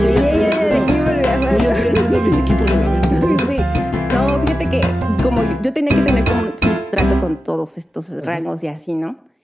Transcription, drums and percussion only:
0.16 high bongo, high conga, maracas
0.34 high bongo, high conga, maracas
0.52 high bongo, high conga, claves, maracas
0.71 high conga, maracas
0.88 high bongo, low bongo, high conga, claves, maracas
1.06 high bongo, high conga, maracas
1.24 high bongo, high conga, maracas
1.42 high bongo, high conga, claves, maracas
1.60 high bongo, high conga, maracas
1.78 high bongo, high conga, maracas
1.95 high bongo, high conga, low conga, claves, maracas
2.14 high conga, low conga, maracas
2.32 high bongo, low bongo, high conga, maracas
2.49 high bongo, high conga, maracas
2.67 high bongo, high conga, claves, maracas
2.86 high bongo, high conga, maracas
3.03 high bongo, high conga, maracas
3.21 high bongo, high conga, maracas
3.39 high bongo, high conga, claves, maracas
3.57 high conga, maracas
3.75 high bongo, low bongo, high conga, claves, maracas
3.93 high bongo, high conga, maracas
4.10 high bongo, high conga, maracas
4.28 high bongo, high conga, claves, maracas
4.47 high bongo, high conga, maracas
4.65 high bongo, high conga, maracas
4.82 high bongo, high conga, low conga, claves, maracas
5.00 high conga, low conga, maracas
5.18 high bongo, low bongo, high conga, maracas
5.36 high bongo, high conga, maracas
5.90 low bongo, low conga, claves, maracas
6.08 low bongo, low conga, claves, maracas
6.26 low bongo, low conga, claves, maracas
6.62 low bongo, low conga, claves, maracas
6.98 low bongo, low conga, claves, maracas

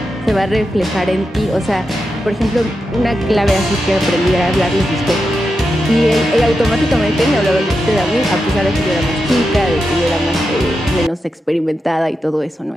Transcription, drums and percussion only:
0.28 kick, open hi-hat
0.55 kick
0.81 snare, open hi-hat
1.34 kick, open hi-hat
1.63 snare
1.88 snare, open hi-hat
2.41 kick, snare
2.56 snare
2.81 high tom
2.94 mid tom
3.21 floor tom
3.35 floor tom
3.48 kick, crash
3.75 crash
4.00 snare, crash
4.27 kick, crash
4.53 kick, crash
4.69 snare
4.80 kick, crash
5.07 snare, crash
5.33 crash
5.59 kick, crash
5.85 crash
6.12 snare, crash
6.38 kick, crash
6.65 kick, crash
6.91 kick, crash
7.18 snare, crash
7.44 crash
7.70 kick, crash
7.97 crash
8.23 snare, crash
8.49 kick, crash
8.75 kick, crash
8.90 snare
9.02 kick, crash
9.29 snare, crash
9.55 kick, crash
9.81 crash
10.07 crash
10.33 snare, crash
10.60 kick, crash
10.87 kick, crash

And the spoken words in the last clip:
se va a reflejar en ti. O sea, por ejemplo, una clave así que aprendí era hablarles de usted. Y, y automáticamente me hablaban de usted a mí, a pesar de que yo era más chica, de que yo era más eh, menos experimentada y todo eso, ¿no?